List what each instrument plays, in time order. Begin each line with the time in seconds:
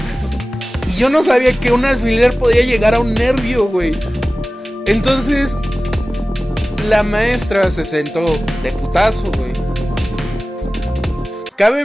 Already playing: wobble bass D1, analog synth pad A3 F4 G5
0.19 wobble bass C2
0.32 closed hi-hat
0.40 closed hi-hat, high tom
0.53 high tom
0.61 open hi-hat
0.74 mid tom
0.82 wobble bass D1, analog synth pad A3 F4 D5, kick, closed hi-hat, crash
1.04 closed hi-hat
1.25 closed hi-hat
1.46 wobble bass D1, open hi-hat
1.51 closed hi-hat
1.53 closed hi-hat
1.67 snare, closed hi-hat
1.89 wobble bass E1, closed hi-hat
2.23 closed hi-hat
2.31 closed hi-hat
2.44 closed hi-hat
2.52 kick, closed hi-hat
2.74 closed hi-hat
2.95 closed hi-hat
3.16 wobble bass D1, kick, open hi-hat
3.21 closed hi-hat
3.23 closed hi-hat
3.37 snare, closed hi-hat
3.59 closed hi-hat
3.80 wobble bass E1
3.93 closed hi-hat
4.01 wobble bass C2, closed hi-hat
4.14 closed hi-hat
4.23 wobble bass D1, kick, closed hi-hat
4.44 closed hi-hat
4.65 closed hi-hat
4.86 wobble bass D1, open hi-hat
4.91 closed hi-hat
4.94 closed hi-hat
5.08 snare, closed hi-hat
5.29 wobble bass E1, closed hi-hat
5.63 closed hi-hat
5.72 closed hi-hat
5.85 closed hi-hat
5.93 kick, closed hi-hat
6.14 closed hi-hat
6.36 closed hi-hat
6.57 wobble bass D1, kick, open hi-hat
6.61 closed hi-hat
6.64 closed hi-hat
6.78 snare, closed hi-hat
6.99 wobble bass D1, closed hi-hat
7.34 closed hi-hat
7.42 kick, closed hi-hat
7.55 closed hi-hat
7.63 wobble bass D1, analog synth pad C5, kick, closed hi-hat
7.85 closed hi-hat
8.06 closed hi-hat
8.27 wobble bass D1, open hi-hat
8.31 closed hi-hat
8.34 closed hi-hat
8.48 snare, closed hi-hat
8.69 wobble bass E1, closed hi-hat
9.04 closed hi-hat
9.12 closed hi-hat
9.25 closed hi-hat
9.33 kick, closed hi-hat
9.55 closed hi-hat
9.76 closed hi-hat
9.97 wobble bass D1, kick, open hi-hat
10.01 closed hi-hat
10.04 closed hi-hat
10.18 snare, closed hi-hat
10.40 closed hi-hat
10.61 wobble bass E1
10.74 closed hi-hat
10.82 wobble bass C2, closed hi-hat
10.95 closed hi-hat
11.04 wobble bass D1, kick, closed hi-hat
11.25 closed hi-hat